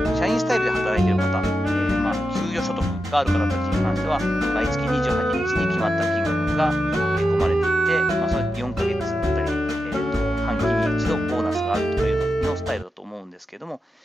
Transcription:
<<
  \new Staff \with { instrumentName = "Alto saxophone" } { \time 4/4 \key b \minor \tempo 4 = 131 dis'8 dis'8 fis'4 f'8 cis'4 d'8~ | d'8 c'4 c'4 r8 d'8 c'8 | cis'8 cis'8 d'4 cis'8 b4 fis'8~ | fis'8 e'4 d'4. fis'8 g'8~ |
g'8 fis'4 e'4 r8 g'8 e'8~ | e'8 d'4 cis'4. e'8 d'8~ | d'8 ees'8 f'8 g'8 a'4. r8 | }
  \new Staff \with { instrumentName = "Nylon-string guitar" } { \time 4/4 \key b \minor << { <a dis' gis'>4. <a dis' gis'>4. <a dis' gis'>4 | <g d' f'>8 r8 <g d' f'>4. r8 <g d' f'>4 | <fis b d'>8 r8 <fis b d'>8 <a b f'>4. <a b eis'>8 r8 | <e a cis'>4 r8 <e a>4. <e a cis'>4 |
<b d'>4. <g cis' fis'>4. <g cis' fis'>4 | <a cis' fis'>4 r8 <a cis' fis'>4. <a cis' fis'>4 | <a ees' g'>4 r8 <a ees' g'>4. <a ees' g'>8 r8 | } \\ { b,2 fis2 | bes,2 f2 | gis,2 cis2 | fis,2 r2 |
e2 a,2 | d2 a,2 | f2 c2 | } >> }
  \new Staff \with { instrumentName = "Upright bass" } { \clef bass \time 4/4 \key b \minor b,,2 fis,4 fis,4 | bes,,2 f,4 f,4 | gis,,2 cis,4 e,4 | fis,2 cis,4 fis,4 |
e,2 a,,4 e,4 | d,2 a,,4 a,,4 | r2 c,4 f,4 | }
  \new DrumStaff \with { instrumentName = "Drums" } \drummode { \time 4/4 <bd ss sn>8 sn8 sn8 <bd ss sn>8 <bd sn>8 sn8 <ss sn>8 <bd sn>8 | <bd sn>8 sn8 <ss sn>8 <bd sn>8 <bd sn>8 sn8 <ss sn>8 <bd sn>8 | <bd ss sn>8 sn8 sn8 <bd ss sn>8 <bd sn>8 sn8 <ss sn>8 <bd sn>8 | <bd sn>8 sn8 <ss sn>8 <bd sn>8 <bd sn>8 sn8 <ss sn>8 <bd sn>8 |
<bd ss sn>8 sn8 sn8 <bd ss sn>8 <bd sn>8 sn8 <ss sn>8 <bd sn>8 | <bd sn>8 sn8 <ss sn>8 <bd sn>8 <bd sn>8 sn8 <ss sn>8 <bd sn>8 | <bd ss sn>8 sn8 sn8 <bd ss sn>8 <bd sn>8 sn8 <ss sn>8 <bd sn>8 | }
>>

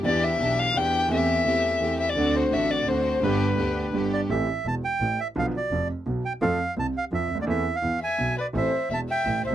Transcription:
<<
  \new Staff \with { instrumentName = "Bandoneon" } { \time 3/4 \key g \mixolydian \tempo 4 = 170 r2. | r2. | r2. | r2 r8 d''8 |
\key a \minor e''4 a''8 g''4 e''8 | f''8 d''4 r4 g''8 | f''4 a''8 f''8 e''8. d''16 | e''8. f''8. gis''4 d''8 |
e''4 a''8 g''4 e''8 | }
  \new Staff \with { instrumentName = "Violin" } { \time 3/4 \key g \mixolydian d''8 e''4 f''8 g''4 | e''2~ e''8 e''16 d''16~ | d''8 c''8 e''8 d''8 c''4 | b'2 r4 |
\key a \minor r2. | r2. | r2. | r4. e''4 b'8 |
c''4 e''8 e''4 c''8 | }
  \new Staff \with { instrumentName = "String section" } { \time 3/4 \key g \mixolydian <d' e' g'>4 <d' e' g'>4 <d' e' g'>4 | <a c' g'>4 <a c' g'>4 <a c' g'>4 | <c' d' fis'>4 <c' d' fis'>4 <c' d' fis'>4 | <b d' g'>4 <b d' g'>4 <b d' g'>4 |
\key a \minor r2. | r2. | r2. | r2. |
r2. | }
  \new Staff \with { instrumentName = "Grand piano" } { \clef bass \time 3/4 \key g \mixolydian <e, e b d' g'>4 <b,, b, e b d' g'>4 <e, e b d' g'>4 | <e, e a c' g'>4 <e, e a c' g'>4 <e, e a c' g'>4 | <d, d a c' fis'>4 <a,, a, d a c' fis'>4 <d, d a c' fis'>4 | <g,, g, d g b g'>4 <d, d g b g'>4 <g,, g, d g b g'>4 |
\key a \minor <a,, a, e a c' g'>8 r8 <e,, e,>8 r8 <a,, a,>8 r8 | <b,, b, d f b f'>8 r8 <f,, f,>8 r8 <b,, b,>8 r8 | <f, f a c' a'>8 r8 <c, c>8 r8 <f, f>8 r32 cis,32 d,32 dis,32 | <e, e a c' a'>8 r8 <e, e>8 r8 <b,, b,>8 r8 |
<a,, a, e a c' a'>8 r8 <e,, e,>8 r8 <a,, a,>8 r32 b,,32 r16 | }
  \new Staff \with { instrumentName = "Double bass" } { \clef bass \time 3/4 \key g \mixolydian e,4 b,,4 e,4 | e,4 e,4 e,4 | d,4 a,,4 d,4 | g,,4 d,4 g,,4 |
\key a \minor a,,8 r8 e,,8 r8 a,,8 r8 | b,,8 r8 f,,8 r8 b,,8 r8 | f,8 r8 c,8 r8 f,8 d,8 | e,8 r8 e,8 r8 b,,8 r8 |
a,,8 r8 e,,8 r8 a,,8 c,8 | }
>>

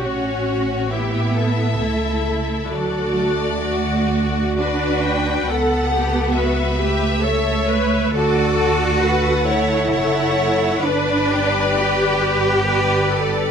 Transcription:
<<
  \new Staff \with { instrumentName = "Violin section" } { \time 3/4 \key d \major \tempo 4 = 67 cis''4 e''2 | d''2 d''8 g''8 | fis''4 e''2 | d''4 fis''4 fis''4 |
d''2 d''4 | }
  \new Staff \with { instrumentName = "Viola section" } { \time 3/4 \key d \major fis'4 e'4 e'4 | fis'4 fis'4 b'4 | a'8 g'8 fis'8 g'8 a'8 b'8 | a'4 a'2 |
b'2 b'8 a'8 | }
  \new Staff \with { instrumentName = "Violin section" } { \time 3/4 \key d \major fis'4 g'8 a'4. | a'4 fis'4 fis'4 | a'4 b'4 cis''4 | a'4 b'8 cis''8 cis''4 |
b'8 g'4. b'4 | }
  \new Staff \with { instrumentName = "Cello section" } { \time 3/4 \key d \major cis'4 b4 a4 | fis8 a4. d'4 | b4. a4. | fis'4. e'4. |
d'4 g'2 | }
  \new Staff \with { instrumentName = "Double bass section" } { \clef bass \time 3/4 \key d \major a,,2 cis,4 | d,2. | cis,2. | d,2 fis,,4 |
g,,2. | }
>>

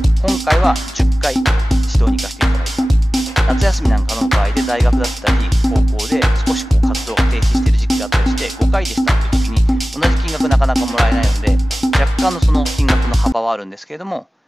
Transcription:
\new DrumStaff \with { instrumentName = "Drums" } \drummode { \time 4/4 \tempo 4 = 126 <hh bd>16 hh16 <cgho hh hho sn>16 hh16 <hc hh bd sn>16 <cgho hh>16 <hh hho>16 hh16 <cgho hh bd>16 hh16 <hh hho>16 <cgho hh>16 <hc hh bd sn>16 hh16 <cgho hh hho bd>16 hh16 | <hh bd>16 <cgho hh>16 <hh hho>16 hh16 <hc cgho hh bd sn>16 hh16 <hh hho>16 <cgho hh>16 <hh bd>16 hh16 <cgho hh hho sn>16 <hh sn>16 <hc hh bd sn>16 <cgho hh>16 <hh hho bd sn>16 hh16 | <cgho hh bd>16 hh16 <hh hho sn>16 <cgho hh>16 <hc hh bd sn>16 hh16 <cgho hh hho>16 hh16 <hh bd sn>16 <cgho hh>16 <hh hho sn>16 hh16 <hc cgho hh bd sn>16 hh16 <hh hho bd>16 <cgho hh>16 | <cgho hh bd>16 hh16 <hh hho>16 <cgho hh>16 <hc hh bd sn>16 hh16 <cgho hh hho>16 hh16 <hh bd>16 <cgho hh>16 <hh hho sn>16 <hh sn>16 <hc cgho hh bd sn>16 hh16 <hh hho bd sn>16 <cgho hh>16 |
<hh bd>16 hh16 <cgho hh hho sn>16 hh16 <hc hh bd sn>16 <cgho hh>16 <hh hho>16 hh16 <cgho hh bd>16 hh16 <hh hho>16 <cgho hh>16 <hc hh bd sn>16 hh16 <cgho hh hho bd>16 hh16 | <hh bd>16 <cgho hh>16 <hh hho>16 hh16 <hc cgho hh bd sn>16 hh16 hho16 <cgho hh>16 <hh bd>16 hh16 <cgho hh hho sn>16 <hh sn>16 <hc hh bd sn>16 <cgho hh>16 <hh hho bd sn>16 hh16 | <cgho hh bd>16 hh16 <hh hho sn>16 <cgho hh>16 <hc hh bd sn>16 hh16 <cgho hh hho>16 hh16 <hh bd>16 <cgho hh>16 <hh hho sn>16 <hh bd>16 <hc cgho hh bd sn>16 hh16 <hh hho bd>16 <cgho hh>16 | }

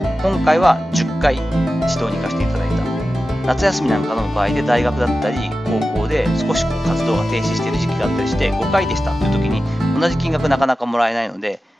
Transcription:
<<
  \new Staff \with { instrumentName = "Resonator guitar played with a steel bar" } { \time 4/4 \key a \dorian \tempo 4 = 203 e''8 fis''8 a''8 fis''8 e''4 r4 | r8 b'8 c''8 dis''8 e''8 d''8 b'8 d''8 | c''8 b'8 a'8 g'8 a'8 g'8 a'8 g'8 | fis'8 g'8 a'8 a'2~ a'8 |
r4 g''8 f''8 fis''8 a'8 d''8 fis''8 | r8 b'8 c''8 dis''8 e''8 d''8 b'8 d''8 | c''8 b'8 a'8 g'8 a'8 g'8 a'8 g'8 | \tuplet 3/2 { b'8 d''8 g''8 } b''8 b''2~ b''8 |
r1 | }
  \new Staff \with { instrumentName = "Five-string banjo" } { \time 4/4 \key a \dorian a8 a'8 e'8 a8 a'8 a8 e'8 a'8 | a8 e'8 e'8 a'8 a8 e'8 a8 e'8 | a8 e'8 e'8 a'8 a8 e'8 a8 e'8 | fis'4 fis'8 a'8 fis'8 a8 fis'8 d'8 |
d'8 fis'8 a'8 a8 a'8 fis'8 a8 d'8 | e'4 a'8 e'8 e'8 a'8 a8 e'8 | a8 e'8 e'8 a'8 a8 e'8 a8 e'8 | g'8 b8 a'8 g'8 d'8 a'8 b8 g'8 |
e'8 e'8 a'8 a8 a'8 e'8 a8 e'8 | }
  \new Staff \with { instrumentName = "Fiddle" } { \time 4/4 \key a \dorian c'2.~ c'8 r8 | c'1~ | c'1 | d'1~ |
d'2.~ d'8 r8 | e'1~ | e'1 | d'1 |
c'2.~ c'8 r8 | }
  \new Staff \with { instrumentName = "Steel-string acoustic guitar" } { \time 4/4 \key a \dorian << { r4 <e a c' e'>4 r4 <e a c' e'>8 <c' e'>8 | r4 <e a c' e'>8 <c' e'>8 r4 <e a c' e'>8 <c' e'>8 | r4 <e a c' e'>8 <c' e'>8 r2 | r4 <d a d' fis'>8 <d' fis'>8 r4 <d a d' fis'>4 |
r4 <d a d' fis'>4 r4 <d a d' fis'>8 <d' fis'>8 | r4 <e a c' e'>4 r4 <e a c' e'>4 | r4 <e a c' e'>8 <c' e'>8 r4 <e a c' e'>4 | r4 <d g b g'>4 r4 <d g b g'>4 |
r4 <e a c' e'>8 <c' e'>8 r4 <e a c' e'>8 <c' e'>8 | } \\ { a,2 e,2 | a,2 e,2 | a,2 b,4 c4 | d2 a,2 |
d2 a,2 | a,2 e,2 | a,2 e,2 | g,2 d2 |
a,2 e,2 | } >> }
  \new Staff \with { instrumentName = "Upright bass" } { \clef bass \time 4/4 \key a \dorian a,,2 e,2 | a,,2 e,,2 | a,,2 b,,4 c,4 | d,2 a,,2 |
d,2 a,,2 | a,,2 e,,2 | a,,2 b,,4 a,,4 | g,,4 d,4 c,4 b,,4 |
a,,2 e,,2 | }
>>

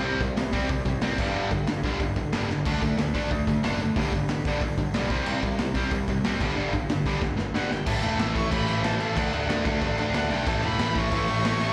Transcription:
<<
  \new Staff \with { instrumentName = "Erhu" } { \time 4/4 \key g \major \tempo 4 = 184 r1 | r1 | r1 | r1 |
r1 | r2. fis''8 g''8 | \key a \mixolydian a''4 r8 cis'''8 b''4 a''8 a''8 | fis''4 r2 fis''8 g''8 |
a''8 b''4 cis'''2~ cis'''8 | }
  \new Staff \with { instrumentName = "Distorted electric guitar" } { \clef bass \time 4/4 \key g \major <c g c'>8 <c g>8 <c g>8 <c g c'>8 <c g>8 <c g>8 <c g c'>8 <g, d g>8 | <g, d g>8 <g, d>8 <g, d>8 <g, d g>8 <g, d>8 <g, d>8 <g, d g>8 <g, d>8 | <d a d'>8 <d a>8 <d a>8 <d a d'>8 <d a>8 <d a>8 <d a d'>8 <d a>8 | <g, d g>8 <g, d>8 <g, d>8 <g, d g>8 <g, d>8 <g, d>8 <g, d g>8 <c g c'>8 |
<c g c'>8 <c g>8 <c g>8 <c g c'>8 <c g>8 <c g>8 <c g c'>8 <g, d g>8 | <g, d g>8 <g, d>8 <g, d>8 <g, d g>8 <g, d>8 <g, d>8 <g, d g>8 <g, d>8 | \key a \mixolydian <a, e a>8 <a, e a>8 <a, e a>8 <a, e a>8 <a, e a>8 <a, e a>8 <a, e a>8 <a, e a>8 | <d a d'>8 <d a d'>8 <d a d'>8 <d a d'>8 <d a d'>8 <d a d'>8 <d a d'>8 <d a d'>8 |
<a, e a>8 <a, e a>8 <a, e a>8 <a, e a>8 <a, e a>8 <a, e a>8 <a, e a>8 <a, e a>8 | }
  \new Staff \with { instrumentName = "Picked electric bass" } { \clef bass \time 4/4 \key g \major c,8 c,8 c,8 c,8 c,8 c,8 c,8 g,,8 | g,,8 g,,8 g,8 g,,8 g,,8 g,,8 g,,8 g,,8 | d,8 d,8 d,8 d,8 d,8 d,8 fis,,4 | g,,8 g,,8 g,8 g,,8 g,,8 g,,8 b,,8 c,8 |
c,8 c,8 c,8 c,8 c,8 c,8 c,8 g,,8 | g,,8 g,,8 g,8 g,,8 g,,8 g,,8 g,,8 g,,8 | \key a \mixolydian a,,8 e,,8 a,,8 a,,8 a,,8 a,,8 a,,8 a,,8 | d,8 d,8 d,8 d,8 a,,8 d,8 d,8 b,,8 |
a,,8 e,,8 a,,8 a,,8 a,,8 a,,8 a,,8 a,,8 | }
  \new DrumStaff \with { instrumentName = "Drums" } \drummode { \time 4/4 r8 <hho bd>8 <hho sn>8 <hho bd>8 <hho bd>8 <hho bd>8 <hho sn>8 <cymc bd>8 | r8 <hho bd>8 <hho sn>8 <hho bd>8 <hho bd>8 <hho bd>8 <hho sn>8 sn8 | <cymc bd>8 <hho bd>8 <hho sn>8 <hho bd>8 <hho bd>8 <hho bd>8 <hho sn>8 hho8 | <hho bd>8 <hho bd>8 <hho sn>8 <hho bd>8 <hho bd>8 <hho bd>8 <hho sn>8 <hho bd>8 |
cymc8 <hho bd>8 <hho sn>8 <hho bd>8 <hho bd>8 <hho bd>8 <hho sn>8 <cymc bd>8 | r8 <hho bd>8 <hho sn>8 <hho bd>8 <bd sn>8 sn8 sn8 sn8 | <cymc bd>8 cymc8 <cymc sn>8 <cymc bd>8 <cymc bd>8 cymc8 <cymc sn>8 cymc8 | <cymc bd>8 cymc8 <cymc sn>8 <cymc bd>8 <cymc bd>8 cymc8 <cymc sn>8 cymc8 |
<cymc bd>8 cymc8 <cymc sn>8 <cymc bd>8 <cymc bd>8 cymc8 <cymc sn>8 cymc8 | }
>>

